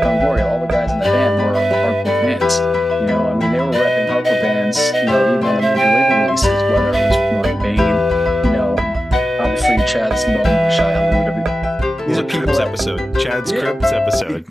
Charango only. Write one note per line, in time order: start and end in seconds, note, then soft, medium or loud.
0.02 0.20 E4 medium
0.02 0.20 B4 medium
0.02 0.19 E5 medium
0.02 0.19 G5 medium
0.20 0.37 E4 soft
0.20 0.37 B4 soft
0.20 0.37 G5 soft
0.37 0.70 E4 medium
0.37 0.71 B4 medium
0.37 0.70 E5 medium
0.37 0.71 G5 medium
0.71 0.88 E4 medium
0.71 0.88 B4 medium
0.71 0.88 E5 medium
0.71 0.87 G5 medium
0.88 1.05 E4 soft
0.88 1.04 B4 soft
0.88 1.03 G5 medium
1.04 1.38 G4 medium
1.04 1.38 B4 medium
1.04 1.38 D5 medium
1.04 1.37 G5 medium
1.04 1.38 B5 medium
1.38 1.55 B4 medium
1.38 1.55 D5 medium
1.38 1.55 G5 medium
1.38 1.54 B5 medium
1.55 1.72 B4 soft
1.55 1.72 D5 soft
1.55 1.72 B5 medium
1.73 2.06 B4 medium
1.73 2.06 D5 medium
1.73 2.05 G5 medium
1.73 2.06 B5 medium
2.07 2.23 B4 medium
2.07 2.23 D5 medium
2.07 2.23 G5 medium
2.07 2.22 B5 medium
2.23 2.40 B4 soft
2.23 2.40 D5 soft
2.23 2.40 B5 medium
2.41 2.73 E4 medium
2.41 2.73 G4 medium
2.41 2.73 E5 medium
2.41 2.73 G5 medium
2.41 2.73 B5 medium
2.74 2.90 E4 medium
2.74 2.90 E5 medium
2.74 2.90 G5 medium
2.74 2.88 B5 medium
2.90 3.07 E4 soft
2.90 3.07 E5 medium
2.90 3.06 B5 medium
3.08 3.40 E4 medium
3.08 3.40 E5 medium
3.08 3.39 G5 medium
3.08 3.41 B5 medium
3.40 3.57 E4 medium
3.40 3.58 E5 medium
3.40 3.57 G5 medium
3.40 3.58 B5 medium
3.59 3.74 E4 soft
3.59 3.75 E5 medium
3.59 3.75 B5 medium
3.75 4.08 B4 medium
3.75 4.08 D#5 medium
3.75 4.08 F#5 medium
4.09 4.25 B4 medium
4.09 4.25 D#5 medium
4.09 4.23 F#5 medium
4.25 4.42 D#5 soft
4.25 4.41 F#5 medium
4.43 4.74 B4 medium
4.43 4.74 D#5 medium
4.43 4.74 F#5 medium
4.75 4.92 B4 medium
4.75 4.92 D#5 medium
4.75 4.91 F#5 medium
4.92 5.08 D#5 soft
4.92 5.07 F#5 medium
5.07 5.41 E4 medium
5.07 5.41 G4 medium
5.07 5.41 E5 medium
5.07 5.40 G5 medium
5.07 5.42 C6 medium
5.42 5.59 E4 medium
5.42 5.59 E5 medium
5.42 5.58 G5 medium
5.42 5.58 C6 medium
5.59 5.75 E4 soft
5.59 5.75 E5 soft
5.59 5.76 C6 medium
5.75 6.09 E4 medium
5.75 6.09 E5 medium
5.75 6.09 G5 medium
5.75 6.10 C6 medium
6.10 6.26 E4 medium
6.10 6.26 E5 medium
6.10 6.26 G5 medium
6.10 6.27 C6 medium
6.28 6.43 E4 soft
6.28 6.43 E5 soft
6.28 6.43 C6 medium
6.43 6.76 G4 medium
6.43 6.75 B4 medium
6.43 6.76 D5 medium
6.43 6.74 G5 medium
6.43 6.76 B5 medium
6.76 6.93 B4 medium
6.76 6.92 D5 medium
6.76 6.93 G5 medium
6.76 6.92 B5 medium
6.93 7.10 B4 soft
6.93 7.09 D5 soft
6.93 7.10 B5 medium
7.10 7.43 B4 medium
7.10 7.44 D5 medium
7.10 7.43 G5 medium
7.10 7.44 B5 medium
7.44 7.60 B4 medium
7.44 7.60 D5 medium
7.44 7.60 G5 medium
7.44 7.59 B5 medium
7.60 7.77 B4 soft
7.60 7.77 D5 soft
7.60 7.77 B5 medium
7.78 8.10 E4 medium
7.78 8.11 G4 medium
7.78 8.10 E5 medium
7.78 8.08 G5 medium
7.78 8.10 B5 medium
8.10 8.26 E4 medium
8.10 8.25 E5 medium
8.10 8.27 G5 medium
8.10 8.24 B5 medium
8.26 8.42 E4 soft
8.26 8.43 E5 soft
8.26 8.43 B5 medium
8.43 8.76 E4 medium
8.43 8.76 E5 medium
8.43 8.75 G5 medium
8.43 8.77 B5 medium
8.77 8.94 E4 medium
8.77 8.94 E5 medium
8.77 8.94 G5 medium
8.77 8.93 B5 medium
8.94 9.11 E4 soft
8.94 9.11 E5 soft
8.94 9.11 B5 medium
9.12 9.43 B4 medium
9.12 9.43 D#5 medium
9.12 9.44 F#5 medium
9.44 9.61 B4 medium
9.44 9.61 D#5 medium
9.44 9.60 F#5 medium
9.61 9.77 D#5 soft
9.61 9.77 F#5 medium
9.77 10.09 B4 medium
9.77 10.10 D#5 medium
9.77 10.11 F#5 medium
10.10 10.27 B4 medium
10.10 10.28 D#5 medium
10.10 10.26 F#5 medium
10.28 10.44 D#5 soft
10.28 10.44 F#5 medium
10.45 10.77 E4 medium
10.45 10.78 G4 medium
10.45 10.78 B4 medium
10.45 10.77 E5 medium
10.45 10.78 G5 medium
10.78 10.94 E4 medium
10.78 10.94 B4 medium
10.78 10.95 E5 medium
10.78 10.92 G5 medium
10.94 11.12 E4 soft
10.94 11.11 B4 soft
10.94 11.11 G5 medium
11.12 11.46 E4 medium
11.12 11.46 B4 medium
11.12 11.45 E5 medium
11.12 11.46 G5 medium
11.46 11.63 E4 medium
11.46 11.63 B4 medium
11.46 11.62 E5 medium
11.46 11.62 G5 medium
11.63 11.80 E4 soft
11.63 11.80 B4 soft
11.63 11.79 G5 medium
11.82 11.98 G4 medium
11.82 11.96 C5 medium
11.98 12.28 E4 soft
11.98 12.28 A4 medium
12.32 12.37 G4 soft
12.32 12.38 B4 medium
12.48 12.62 G4 medium
12.48 12.64 C5 medium
12.65 12.74 E4 medium
12.65 12.74 A4 medium
12.98 13.03 G4 medium
12.98 13.03 B4 medium
13.15 13.20 G4 medium
13.15 13.20 C5 medium
13.31 13.61 B4 medium
13.31 13.61 D5 medium
13.65 13.70 C5 medium
13.65 13.70 E5 medium
13.82 14.22 C5 medium
13.82 14.22 E5 medium